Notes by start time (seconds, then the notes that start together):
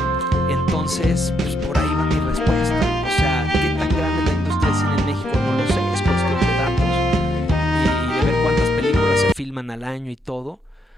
Already playing: C2 F3 C4 F4 A4 C5
0.00 A4
0.19 C5, snare
0.31 F1 F3 C4 F4 A4, kick, snare
0.55 snare
0.68 F3 C4 F4 A4, snare, hi-hat pedal
0.90 C4 F4 A4, snare
0.98 snare
1.02 C2 F3 C4 F4 A4, kick, snare
1.27 snare
1.39 F3 C4 F4 A4, snare, hi-hat pedal
1.62 snare
1.74 D#2 D#3 G3 A#3 D#4 G4 A4 D#5, kick, snare, crash
1.86 snare
1.95 A#4, snare
2.10 G3 A#3 D#4 G4, kick, snare, hi-hat pedal
2.33 A#3 D#4 G4, snare
2.46 A#1 D#3 G3 A#3 D#4 G4, kick, snare
2.58 snare
2.69 D#4, snare
2.82 G3 A#3 D#4 F4, kick, snare, hi-hat pedal
2.86 G4
3.05 G4, snare
3.18 D#2 D#3 G3 A#3 D#4 G4, kick, snare
3.30 snare
3.42 snare
3.47 G4
3.54 D2 G3 A#3 D#4 G4, kick, snare, hi-hat pedal
3.78 A#3 D#4 G4, snare
3.90 D#2 D#3 G3 A#3 D#4 G4, kick, snare
4.02 snare
4.14 snare
4.26 F2 G3 A#3 D#4 G4, kick, snare, hi-hat pedal
4.49 F4, snare
4.62 G2 D3 G3 A#3 D4 G4 A#4 D#5, kick, snare
4.74 snare
4.85 D4 D5, snare
4.98 G3 A#3 D4 G4, kick, snare, hi-hat pedal
5.20 G3 A#3 D4 G4, snare
5.33 G2 A2 D3 G3 C4 D4 G4, kick, snare
5.45 snare
5.57 D4, snare
5.69 G2 G3 A#3 D4 F4 G4, kick, snare, hi-hat pedal
5.93 G3 A#3 D4 G4, snare
6.04 F2 F3 C4 F4 A4 A#4, kick, snare
6.08 D5
6.17 snare
6.28 A4, snare
6.33 G4 C5
6.41 A#1 F3 C4 F4 A4, kick, snare, hi-hat pedal
6.64 C4 F4 A4, snare
6.77 C2 F3 C4 F4 A4, kick, snare
6.89 snare
7.00 snare
7.12 D2 F3 C4 F4 A4, kick, snare, hi-hat pedal
7.34 C4 F4 A4, snare
7.48 D#2 D#3 G3 A#3 D#4 G4, kick, snare
7.61 snare
7.72 snare
7.84 G3 A#3 D#4 G4 A#4, kick, snare, hi-hat pedal
7.89 D#5
8.08 A#3 D#4 G4, snare
8.21 A#1 D#3 G3 A#3 D#4 G4 A#4, kick, snare
8.33 snare
8.45 snare
8.57 G3 A#3 D#4, kick, snare, hi-hat pedal
8.61 G4
8.80 A#3 D#4 G4 A4, snare
8.93 G2 D3 G3 A#3 D4 G4 A#4 D#5, kick, snare
9.05 snare
9.17 D5, snare
9.28 G3, snare, hi-hat pedal